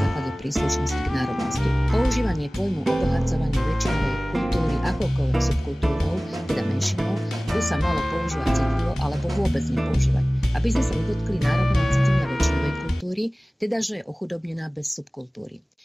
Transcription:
Already playing: baritone saxophone F2, trumpet A4
0.07 upright bass F2
0.39 muted upright bass stroke
0.56 upright bass D2, baritone saxophone F2, hollow-body jazz guitar A3 D4 F4, trumpet A4, hi-hat pedal, ride
0.89 baritone saxophone D2, trumpet F#4, ride
1.06 upright bass E2, baritone saxophone E2, trumpet G4
1.38 snare
1.55 upright bass C2, baritone saxophone G2, trumpet A#4, hi-hat pedal, ride
1.88 baritone saxophone E2, trumpet A4, ride
2.05 upright bass A1, ride
2.38 muted upright bass stroke
2.54 upright bass G1, hi-hat pedal, ride
2.86 hollow-body jazz guitar A3 C4 G4 B4, ride
3.03 upright bass E1
3.53 upright bass A1, baritone saxophone A2, trumpet C5, hi-hat pedal, ride
3.85 baritone saxophone G2, trumpet A#4, snare, ride
4.02 upright bass G1
4.35 baritone saxophone D2, hollow-body jazz guitar F3 A#3 C4, trumpet F4
4.51 upright bass A#1, hi-hat pedal, ride
4.68 snare
4.85 snare
5.00 upright bass C2, ride
5.34 hollow-body jazz guitar E3 A#3 D4
5.51 upright bass D2, hi-hat pedal, ride
5.83 hollow-body jazz guitar E3 A3 D4, kick, ride
6.00 upright bass F2, ride
6.16 snare
6.33 snare
6.49 upright bass G2, hollow-body jazz guitar E3 A3 D4, hi-hat pedal, ride
6.82 snare, ride
6.98 upright bass A2, hollow-body jazz guitar E3 A3 D4, ride
7.15 snare
7.31 snare, ride
7.47 upright bass E2, baritone saxophone A2, trumpet D5, snare, hi-hat pedal
7.80 baritone saxophone A2, trumpet C5, kick, ride
7.97 upright bass D2, ride
8.31 baritone saxophone E2, trumpet G4
8.46 upright bass A1, hollow-body jazz guitar D3 F3 C4 E4, hi-hat pedal, ride
8.79 ride
8.96 upright bass C#2, ride
9.12 snare
9.28 snare
9.45 upright bass D#2, hi-hat pedal, ride
9.77 hollow-body jazz guitar E3 A3 D4
9.93 upright bass C2, ride
10.43 upright bass A#1, hi-hat pedal, ride
10.75 hollow-body jazz guitar E3 A3 D4, ride
10.92 upright bass A1, ride
11.41 upright bass B1, baritone saxophone A2, trumpet D5, hi-hat pedal, ride
11.74 baritone saxophone A2, trumpet C#5, kick, ride
11.90 upright bass C2
12.23 baritone saxophone E2, trumpet A#4, muted upright bass stroke
12.40 upright bass D2, hollow-body jazz guitar E3 A3 D4, hi-hat pedal, ride
12.88 upright bass E2, ride

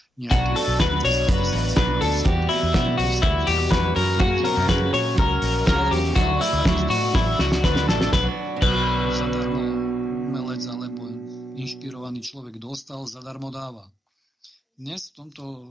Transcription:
0.30 fingered electric bass B1, steel-string acoustic guitar B2 F#3 B3 D4 F#4, clean electric guitar F#4, kick, closed hi-hat
0.55 steel-string acoustic guitar B3 D4 F#4, clean electric guitar A4, open hi-hat
0.68 fingered electric bass B1
0.79 steel-string acoustic guitar B2 F#3 B3 D4 F#4, clean electric guitar B4, kick, snare, closed hi-hat
1.03 fingered electric bass B1, steel-string acoustic guitar B3 D4 F#4, clean electric guitar C#5, open hi-hat
1.27 fingered electric bass F#1, steel-string acoustic guitar F#3 B3 D4 F#4, clean electric guitar B4, kick, closed hi-hat
1.52 fingered electric bass A1, open hi-hat
1.76 steel-string acoustic guitar B2 F#3 B3 D4 F#4, clean electric guitar B4, kick, snare, closed hi-hat
2.01 fingered electric bass D2, steel-string acoustic guitar B3 D4 F#4, clean electric guitar A4, open hi-hat
2.25 fingered electric bass E2, steel-string acoustic guitar E3 G3 B3 F#4, clean electric guitar G4, kick, closed hi-hat
2.49 steel-string acoustic guitar G3 B3 F#4, clean electric guitar E4, open hi-hat
2.63 fingered electric bass E2
2.73 fingered electric bass B2, steel-string acoustic guitar E3 G3 B3 F#4, kick, snare, closed hi-hat
2.97 fingered electric bass B1, steel-string acoustic guitar G3 B3 F#4, clean electric guitar F#4, open hi-hat
3.21 fingered electric bass D2, steel-string acoustic guitar E3 G3 B3 F#4, clean electric guitar E4, kick, closed hi-hat
3.47 fingered electric bass E2, clean electric guitar G4, open hi-hat
3.70 fingered electric bass E2, steel-string acoustic guitar E3 G3 B3 F#4, clean electric guitar B4, kick, snare, closed hi-hat
3.95 fingered electric bass F#2, steel-string acoustic guitar F#3 A#3 C#4 F#4, clean electric guitar A#4, open hi-hat
4.17 steel-string acoustic guitar F#2 C#3 F#3 A#3 C#4 F#4, clean electric guitar F#4, kick, closed hi-hat
4.42 steel-string acoustic guitar F#3 A#3 C#4 F#4, clean electric guitar A#4, open hi-hat
4.57 fingered electric bass F#2
4.67 steel-string acoustic guitar F#2 C#3 F#3 A#3 C#4 F#4, fingered electric bass F#2, clean electric guitar B4, kick, snare, closed hi-hat
4.91 fingered electric bass A#2, steel-string acoustic guitar F#3 A#3 C#4 F#4, clean electric guitar C#5, open hi-hat
5.15 fingered electric bass C#2, steel-string acoustic guitar F#3 A#3 C#4 F#4, kick, closed hi-hat
5.19 clean electric guitar A#4
5.42 fingered electric bass A#1, open hi-hat
5.65 fingered electric bass C#2, steel-string acoustic guitar F#2 C#3 F#3 A#3 C#4 F#4, clean electric guitar A#4, kick, snare, closed hi-hat
5.89 fingered electric bass E2, steel-string acoustic guitar F#3 A#3 C#4 F#4, clean electric guitar G4, open hi-hat
6.14 fingered electric bass D2, steel-string acoustic guitar D3 F#3 A3 D4 F#4, clean electric guitar F#4, kick, closed hi-hat
6.40 steel-string acoustic guitar A3 D4 F#4, clean electric guitar E4, open hi-hat
6.53 fingered electric bass D2
6.65 fingered electric bass D2, steel-string acoustic guitar D3 F#3 A3 D4 F#4, kick, snare, closed hi-hat
6.89 fingered electric bass A2, steel-string acoustic guitar A3 D4 F#4, clean electric guitar F#4, open hi-hat
7.14 fingered electric bass A1, steel-string acoustic guitar F#3 A3 D4 F#4, clean electric guitar E4, kick, snare
7.39 fingered electric bass C#2, clean electric guitar F#4, snare
7.52 snare
7.64 fingered electric bass D2, steel-string acoustic guitar D3 F#3 A3 D4 F#4, clean electric guitar B4, kick, snare
7.76 snare
7.88 fingered electric bass A1, steel-string acoustic guitar A3 D4 F#4, clean electric guitar A4, snare
8.01 snare
8.08 steel-string acoustic guitar B2
8.13 fingered electric bass B1, steel-string acoustic guitar F#3, clean electric guitar B4, kick, snare
8.17 steel-string acoustic guitar B3 D4
8.23 steel-string acoustic guitar F#4
8.56 steel-string acoustic guitar B2
8.62 fingered electric bass B1, steel-string acoustic guitar F#3 B3, clean electric guitar B4, kick, crash
8.69 steel-string acoustic guitar D4 F#4

